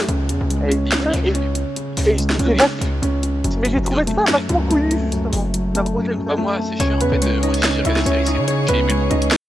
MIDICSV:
0, 0, Header, 1, 6, 480
1, 0, Start_track
1, 0, Key_signature, 4, "minor"
1, 0, Tempo, 419580
1, 98, Time_signature, 4, 2, 24, 8
1, 10711, End_track
2, 0, Start_track
2, 0, Title_t, "Harp"
2, 0, Program_c, 0, 46
2, 7776, Note_on_c, 0, 73, 90
2, 7786, Note_on_c, 0, 61, 72
2, 8019, Note_on_c, 0, 71, 79
2, 8027, Note_on_c, 0, 59, 69
2, 8255, Note_off_c, 0, 73, 0
2, 8259, Note_on_c, 0, 73, 84
2, 8264, Note_off_c, 0, 61, 0
2, 8268, Note_on_c, 0, 61, 71
2, 8496, Note_on_c, 0, 75, 80
2, 8505, Note_on_c, 0, 63, 59
2, 8983, Note_on_c, 0, 76, 81
2, 8993, Note_on_c, 0, 64, 62
2, 9052, Note_off_c, 0, 63, 0
2, 9052, Note_off_c, 0, 75, 0
2, 9214, Note_off_c, 0, 73, 0
2, 9218, Note_on_c, 0, 73, 80
2, 9224, Note_off_c, 0, 61, 0
2, 9228, Note_on_c, 0, 61, 67
2, 9458, Note_on_c, 0, 75, 81
2, 9468, Note_on_c, 0, 63, 69
2, 9527, Note_off_c, 0, 64, 0
2, 9527, Note_off_c, 0, 76, 0
2, 9690, Note_off_c, 0, 73, 0
2, 9695, Note_on_c, 0, 73, 87
2, 9700, Note_off_c, 0, 61, 0
2, 9705, Note_on_c, 0, 61, 71
2, 9931, Note_off_c, 0, 71, 0
2, 9935, Note_on_c, 0, 71, 88
2, 9941, Note_off_c, 0, 59, 0
2, 9945, Note_on_c, 0, 59, 67
2, 10170, Note_off_c, 0, 73, 0
2, 10174, Note_on_c, 0, 73, 76
2, 10178, Note_off_c, 0, 61, 0
2, 10183, Note_on_c, 0, 61, 69
2, 10407, Note_off_c, 0, 75, 0
2, 10412, Note_on_c, 0, 75, 82
2, 10415, Note_off_c, 0, 63, 0
2, 10420, Note_on_c, 0, 63, 69
2, 10711, Note_off_c, 0, 59, 0
2, 10711, Note_off_c, 0, 61, 0
2, 10711, Note_off_c, 0, 63, 0
2, 10711, Note_off_c, 0, 71, 0
2, 10711, Note_off_c, 0, 73, 0
2, 10711, Note_off_c, 0, 75, 0
2, 10711, End_track
3, 0, Start_track
3, 0, Title_t, "String section"
3, 0, Program_c, 1, 48
3, 7778, Note_on_c, 1, 49, 76
3, 7778, Note_on_c, 1, 68, 73
3, 7779, Note_on_c, 1, 61, 71
3, 7779, Note_on_c, 1, 73, 86
3, 10711, Note_off_c, 1, 49, 0
3, 10711, Note_off_c, 1, 61, 0
3, 10711, Note_off_c, 1, 68, 0
3, 10711, Note_off_c, 1, 73, 0
3, 10711, End_track
4, 0, Start_track
4, 0, Title_t, "Grand piano"
4, 0, Program_c, 2, 0
4, 0, Control_c, 2, 64, 127
4, 0, Note_on_c, 2, 42, 72
4, 0, Note_on_c, 2, 54, 69
4, 0, Note_on_c, 2, 57, 79
4, 97, Note_on_c, 2, 49, 91
4, 112, Control_c, 2, 64, 0
4, 120, Note_off_c, 2, 54, 0
4, 120, Note_off_c, 2, 57, 0
4, 121, Note_off_c, 2, 42, 0
4, 310, Control_c, 2, 64, 127
4, 319, Note_off_c, 2, 49, 0
4, 336, Note_on_c, 2, 49, 79
4, 577, Note_on_c, 2, 56, 77
4, 817, Note_on_c, 2, 61, 95
4, 1042, Note_off_c, 2, 49, 0
4, 1059, Note_on_c, 2, 49, 74
4, 1282, Note_off_c, 2, 49, 0
4, 1299, Note_on_c, 2, 49, 80
4, 1522, Note_off_c, 2, 61, 0
4, 1539, Note_on_c, 2, 61, 103
4, 1761, Note_off_c, 2, 61, 0
4, 1777, Note_off_c, 2, 56, 0
4, 1778, Note_on_c, 2, 61, 74
4, 2001, Note_off_c, 2, 49, 0
4, 2018, Note_on_c, 2, 49, 88
4, 2240, Note_off_c, 2, 49, 0
4, 2258, Note_on_c, 2, 49, 76
4, 2499, Note_on_c, 2, 56, 80
4, 2722, Note_off_c, 2, 61, 0
4, 2739, Note_on_c, 2, 61, 101
4, 2962, Note_off_c, 2, 49, 0
4, 2979, Note_on_c, 2, 49, 78
4, 3203, Note_off_c, 2, 49, 0
4, 3220, Note_on_c, 2, 49, 72
4, 3441, Note_off_c, 2, 61, 0
4, 3458, Note_on_c, 2, 61, 106
4, 3681, Note_off_c, 2, 61, 0
4, 3698, Note_on_c, 2, 61, 74
4, 3699, Note_off_c, 2, 56, 0
4, 3937, Note_on_c, 2, 42, 87
4, 3938, Note_off_c, 2, 61, 0
4, 3939, Note_off_c, 2, 49, 0
4, 3952, Control_c, 2, 64, 0
4, 4130, Control_c, 2, 64, 127
4, 4161, Note_off_c, 2, 42, 0
4, 4178, Note_on_c, 2, 42, 78
4, 4419, Note_on_c, 2, 54, 71
4, 4657, Note_on_c, 2, 57, 92
4, 4880, Note_off_c, 2, 42, 0
4, 4897, Note_on_c, 2, 42, 74
4, 5120, Note_off_c, 2, 42, 0
4, 5137, Note_on_c, 2, 42, 77
4, 5361, Note_off_c, 2, 57, 0
4, 5378, Note_on_c, 2, 57, 103
4, 5600, Note_off_c, 2, 57, 0
4, 5617, Note_on_c, 2, 57, 81
4, 5618, Note_off_c, 2, 54, 0
4, 5839, Note_off_c, 2, 42, 0
4, 5856, Note_on_c, 2, 42, 93
4, 6080, Note_off_c, 2, 42, 0
4, 6098, Note_on_c, 2, 42, 77
4, 6336, Note_on_c, 2, 54, 70
4, 6559, Note_off_c, 2, 57, 0
4, 6576, Note_on_c, 2, 57, 89
4, 6797, Note_off_c, 2, 42, 0
4, 6814, Note_on_c, 2, 42, 70
4, 7041, Note_off_c, 2, 42, 0
4, 7058, Note_on_c, 2, 42, 77
4, 7281, Note_off_c, 2, 57, 0
4, 7298, Note_on_c, 2, 57, 107
4, 7521, Note_off_c, 2, 57, 0
4, 7537, Note_off_c, 2, 54, 0
4, 7538, Note_on_c, 2, 57, 81
4, 7778, Note_off_c, 2, 42, 0
4, 7778, Note_off_c, 2, 57, 0
4, 7778, Note_on_c, 2, 49, 92
4, 7791, Control_c, 2, 64, 0
4, 7996, Control_c, 2, 64, 127
4, 8000, Note_off_c, 2, 49, 0
4, 8017, Note_on_c, 2, 49, 82
4, 8258, Note_on_c, 2, 56, 83
4, 8497, Note_on_c, 2, 61, 96
4, 8721, Note_off_c, 2, 49, 0
4, 8738, Note_on_c, 2, 49, 77
4, 8962, Note_off_c, 2, 49, 0
4, 8979, Note_on_c, 2, 49, 82
4, 9201, Note_off_c, 2, 61, 0
4, 9218, Note_on_c, 2, 61, 110
4, 9441, Note_off_c, 2, 61, 0
4, 9458, Note_off_c, 2, 56, 0
4, 9458, Note_on_c, 2, 61, 75
4, 9680, Note_off_c, 2, 49, 0
4, 9697, Note_on_c, 2, 49, 88
4, 9919, Note_off_c, 2, 49, 0
4, 9936, Note_on_c, 2, 49, 80
4, 10177, Note_on_c, 2, 56, 78
4, 10399, Note_off_c, 2, 61, 0
4, 10416, Note_on_c, 2, 61, 103
4, 10640, Note_off_c, 2, 49, 0
4, 10658, Note_on_c, 2, 49, 81
4, 10711, Note_off_c, 2, 49, 0
4, 10711, Note_off_c, 2, 56, 0
4, 10711, Note_off_c, 2, 61, 0
4, 10711, End_track
5, 0, Start_track
5, 0, Title_t, "808-style bass"
5, 0, Program_c, 3, 38
5, 98, Note_on_c, 3, 37, 107
5, 339, Note_on_c, 3, 40, 101
5, 356, Note_off_c, 3, 37, 0
5, 459, Note_off_c, 3, 40, 0
5, 467, Note_on_c, 3, 37, 98
5, 1265, Note_off_c, 3, 37, 0
5, 1297, Note_on_c, 3, 37, 107
5, 1880, Note_off_c, 3, 37, 0
5, 2257, Note_on_c, 3, 37, 101
5, 2718, Note_off_c, 3, 37, 0
5, 2739, Note_on_c, 3, 37, 103
5, 2969, Note_off_c, 3, 37, 0
5, 3216, Note_on_c, 3, 37, 108
5, 3448, Note_off_c, 3, 37, 0
5, 3458, Note_on_c, 3, 37, 101
5, 3919, Note_off_c, 3, 37, 0
5, 3938, Note_on_c, 3, 30, 110
5, 4290, Note_off_c, 3, 30, 0
5, 4305, Note_on_c, 3, 30, 105
5, 4545, Note_on_c, 3, 28, 98
5, 4563, Note_off_c, 3, 30, 0
5, 4773, Note_off_c, 3, 28, 0
5, 5139, Note_on_c, 3, 37, 102
5, 6060, Note_off_c, 3, 37, 0
5, 6097, Note_on_c, 3, 30, 105
5, 6818, Note_off_c, 3, 30, 0
5, 7777, Note_on_c, 3, 37, 107
5, 8017, Note_on_c, 3, 40, 100
5, 8034, Note_off_c, 3, 37, 0
5, 8138, Note_off_c, 3, 40, 0
5, 8144, Note_on_c, 3, 37, 100
5, 8944, Note_off_c, 3, 37, 0
5, 8978, Note_on_c, 3, 37, 104
5, 9208, Note_off_c, 3, 37, 0
5, 9217, Note_on_c, 3, 37, 106
5, 9584, Note_on_c, 3, 49, 102
5, 9601, Note_off_c, 3, 37, 0
5, 9920, Note_off_c, 3, 49, 0
5, 9938, Note_on_c, 3, 37, 108
5, 10399, Note_off_c, 3, 37, 0
5, 10418, Note_on_c, 3, 37, 105
5, 10648, Note_off_c, 3, 37, 0
5, 10711, End_track
6, 0, Start_track
6, 0, Title_t, "Drums"
6, 98, Note_on_c, 9, 42, 75
6, 212, Note_off_c, 9, 42, 0
6, 334, Note_on_c, 9, 42, 79
6, 448, Note_off_c, 9, 42, 0
6, 577, Note_on_c, 9, 42, 88
6, 691, Note_off_c, 9, 42, 0
6, 818, Note_on_c, 9, 42, 75
6, 932, Note_off_c, 9, 42, 0
6, 1049, Note_on_c, 9, 39, 93
6, 1057, Note_on_c, 9, 38, 113
6, 1057, Note_on_c, 9, 42, 78
6, 1164, Note_off_c, 9, 39, 0
6, 1171, Note_off_c, 9, 38, 0
6, 1171, Note_off_c, 9, 42, 0
6, 1299, Note_on_c, 9, 42, 72
6, 1413, Note_off_c, 9, 42, 0
6, 1543, Note_on_c, 9, 42, 79
6, 1657, Note_off_c, 9, 42, 0
6, 1775, Note_on_c, 9, 42, 79
6, 1889, Note_off_c, 9, 42, 0
6, 2018, Note_on_c, 9, 42, 77
6, 2132, Note_off_c, 9, 42, 0
6, 2254, Note_on_c, 9, 46, 80
6, 2368, Note_off_c, 9, 46, 0
6, 2498, Note_on_c, 9, 42, 89
6, 2612, Note_off_c, 9, 42, 0
6, 2626, Note_on_c, 9, 38, 78
6, 2738, Note_on_c, 9, 42, 75
6, 2740, Note_off_c, 9, 38, 0
6, 2853, Note_off_c, 9, 42, 0
6, 2970, Note_on_c, 9, 39, 90
6, 2977, Note_on_c, 9, 38, 113
6, 2978, Note_on_c, 9, 42, 81
6, 3085, Note_off_c, 9, 39, 0
6, 3092, Note_off_c, 9, 38, 0
6, 3092, Note_off_c, 9, 42, 0
6, 3221, Note_on_c, 9, 42, 70
6, 3335, Note_off_c, 9, 42, 0
6, 3464, Note_on_c, 9, 42, 75
6, 3578, Note_off_c, 9, 42, 0
6, 3696, Note_on_c, 9, 42, 80
6, 3810, Note_off_c, 9, 42, 0
6, 3939, Note_on_c, 9, 42, 73
6, 4054, Note_off_c, 9, 42, 0
6, 4174, Note_on_c, 9, 42, 75
6, 4289, Note_off_c, 9, 42, 0
6, 4418, Note_on_c, 9, 42, 90
6, 4533, Note_off_c, 9, 42, 0
6, 4659, Note_on_c, 9, 42, 74
6, 4773, Note_off_c, 9, 42, 0
6, 4890, Note_on_c, 9, 39, 89
6, 4897, Note_on_c, 9, 38, 117
6, 4897, Note_on_c, 9, 42, 79
6, 5004, Note_off_c, 9, 39, 0
6, 5011, Note_off_c, 9, 38, 0
6, 5012, Note_off_c, 9, 42, 0
6, 5139, Note_on_c, 9, 42, 68
6, 5254, Note_off_c, 9, 42, 0
6, 5383, Note_on_c, 9, 42, 78
6, 5498, Note_off_c, 9, 42, 0
6, 5616, Note_on_c, 9, 42, 79
6, 5730, Note_off_c, 9, 42, 0
6, 5858, Note_on_c, 9, 42, 74
6, 5972, Note_off_c, 9, 42, 0
6, 6094, Note_on_c, 9, 46, 78
6, 6208, Note_off_c, 9, 46, 0
6, 6337, Note_on_c, 9, 42, 88
6, 6451, Note_off_c, 9, 42, 0
6, 6578, Note_on_c, 9, 42, 74
6, 6692, Note_off_c, 9, 42, 0
6, 6705, Note_on_c, 9, 42, 47
6, 6820, Note_off_c, 9, 42, 0
6, 7778, Note_on_c, 9, 42, 76
6, 7893, Note_off_c, 9, 42, 0
6, 8014, Note_on_c, 9, 42, 78
6, 8129, Note_off_c, 9, 42, 0
6, 8257, Note_on_c, 9, 42, 93
6, 8372, Note_off_c, 9, 42, 0
6, 8499, Note_on_c, 9, 42, 62
6, 8613, Note_off_c, 9, 42, 0
6, 8625, Note_on_c, 9, 42, 69
6, 8730, Note_on_c, 9, 39, 93
6, 8737, Note_off_c, 9, 42, 0
6, 8737, Note_on_c, 9, 38, 117
6, 8737, Note_on_c, 9, 42, 80
6, 8844, Note_off_c, 9, 39, 0
6, 8851, Note_off_c, 9, 38, 0
6, 8852, Note_off_c, 9, 42, 0
6, 8980, Note_on_c, 9, 42, 74
6, 9094, Note_off_c, 9, 42, 0
6, 9106, Note_on_c, 9, 38, 67
6, 9220, Note_off_c, 9, 38, 0
6, 9224, Note_on_c, 9, 42, 79
6, 9338, Note_off_c, 9, 42, 0
6, 9455, Note_on_c, 9, 42, 82
6, 9569, Note_off_c, 9, 42, 0
6, 9699, Note_on_c, 9, 42, 79
6, 9813, Note_off_c, 9, 42, 0
6, 9935, Note_on_c, 9, 42, 81
6, 10049, Note_off_c, 9, 42, 0
6, 10178, Note_on_c, 9, 42, 90
6, 10292, Note_off_c, 9, 42, 0
6, 10418, Note_on_c, 9, 42, 65
6, 10533, Note_off_c, 9, 42, 0
6, 10546, Note_on_c, 9, 42, 67
6, 10650, Note_on_c, 9, 39, 96
6, 10657, Note_off_c, 9, 42, 0
6, 10657, Note_on_c, 9, 38, 115
6, 10657, Note_on_c, 9, 42, 79
6, 10711, Note_off_c, 9, 38, 0
6, 10711, Note_off_c, 9, 39, 0
6, 10711, Note_off_c, 9, 42, 0
6, 10711, End_track
0, 0, End_of_file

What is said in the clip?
Quoi. En fait, ils, c'est ça, ils- et- ils- ils finissent et tous c'est le- vachement- Mais j'ai trouvé ça vachement couillu, justement, d'avoir osé le pas moi, c'est chiant en fait. Euh, moi, si j'ai regardé la série, c'est parce que j'ai aimé le groupe.